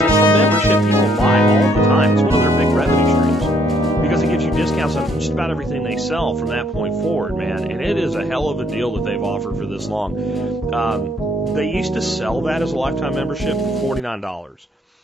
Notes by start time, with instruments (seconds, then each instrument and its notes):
Already playing: trombone section D#4
0.08 tuba G#2, euphonium D#3, trumpet section D#5, concert bass drum, snare
0.36 french horn section G3 C#4 D#4
0.50 euphonium E3, trumpet section E5
0.63 tuba G#2, euphonium D#3, trumpet section D#5, concert bass drum, snare
0.91 euphonium G#2, french horn section G3 C#4 D#4, trumpet section G#4
1.05 euphonium A#2, trumpet section A#4
1.19 tuba G#2, euphonium B2, french horn section G#3 B3 D#4, trombone section D#4, trumpet section B4, concert bass drum, snare, crash
1.47 snare
1.61 euphonium C#3, trumpet section C#5, snare
1.74 tuba G#2, euphonium D#3, french horn section G#3 B3 D#4, trombone section B3, trumpet section D#5, concert bass drum
2.02 snare
2.15 euphonium C#3, trumpet section C#5
2.29 tuba E2, euphonium B2, trombone section G#3, french horn section G#3 C#4, trumpet section B4, concert bass drum, snare
2.70 euphonium A#2, trumpet section A#4
2.84 tuba E2, euphonium G#2, french horn section G#3 C#4, trombone section C#4, trumpet section G#4, concert bass drum, snare
3.13 french horn section B3
3.25 euphonium F#2, trumpet section F#4
3.39 tuba D#2, euphonium G2, french horn section A#3 D#4, trombone section D#4, trumpet section G4, concert bass drum, snare
3.69 snare
3.83 snare
3.97 tuba D#2, trombone section B3, concert bass drum
4.24 snare
4.39 trombone section C#4
4.52 tuba D#2, trombone section D#4, concert bass drum, snare
4.94 trombone section C#4
5.07 tuba D#2, trombone section B3, concert bass drum, snare
5.51 trombone section C#4
5.62 tuba G#1, euphonium B3, concert bass drum
5.90 french horn section G#3 D#4, trumpet section D#5, snare
6.17 tuba D#2, euphonium A#3, concert bass drum
6.46 french horn section G#3 D#4, trumpet section D#5, snare
6.73 tuba G#1, euphonium G#3, concert bass drum
7.01 french horn section G#3 D#4, trumpet section D#5, snare
7.29 tuba D#2, euphonium F#3, concert bass drum
7.57 french horn section G#3 D#4, trumpet section D#5, snare
7.84 tuba G#1, euphonium E3, concert bass drum
8.12 french horn section G3 C#4 E4, trumpet section D#5, snare
8.40 tuba G#1, euphonium D#3, concert bass drum
8.67 french horn section G3 C#4 E4, trumpet section D#5, snare
8.95 tuba G#1, euphonium A#3, concert bass drum
9.23 french horn section G3 C#4 E4, trumpet section D#5, snare
9.50 tuba G#1, concert bass drum
9.79 french horn section G3 C#4 E4, trumpet section D#5, snare
10.06 tuba G#1, euphonium B3, concert bass drum
10.34 french horn section G#3 B3 D#4, trumpet section D#5, snare
10.62 tuba D#2, euphonium A#3, concert bass drum
10.90 french horn section G#3 B3 D#4, trumpet section D#5, snare
11.18 tuba G#1, euphonium G#3, concert bass drum
11.45 french horn section G#3 B3 D#4, trumpet section D#5, snare
11.72 tuba D#2, euphonium F#3, concert bass drum
12.01 french horn section G#3 B3 D#4, trumpet section D#5, snare
12.28 tuba B1, euphonium E3, concert bass drum
12.56 french horn section G#3 B3 D#4, trumpet section B4, snare
12.84 tuba B1, euphonium D#3, concert bass drum
13.11 french horn section G#3 B3 D#4, trumpet section B4, snare
13.39 tuba B1, euphonium G#3, concert bass drum, snare
13.67 french horn section G#3 B3 D#4, trumpet section B4
13.95 tuba B1, concert bass drum, snare